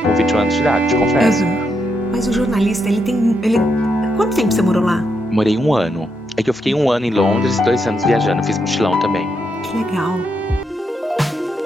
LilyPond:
<<
  \new Staff \with { instrumentName = "Cello" } { \time 4/4 \key g \major \tempo 4 = 68 d'2 g2 | a2. r4 | e'8 d'8 b8 c'8 d'8 e'8 fis'8 g'8 | }
  \new Staff \with { instrumentName = "Upright piano" } { \time 4/4 \key g \major r1 | r1 | r8 fis''8 g''4 b''2 | }
  \new Staff \with { instrumentName = "Upright piano" } { \clef bass \time 4/4 \key g \major e,4 b,2. | d,4 a,2. | g,4 d2. | }
>>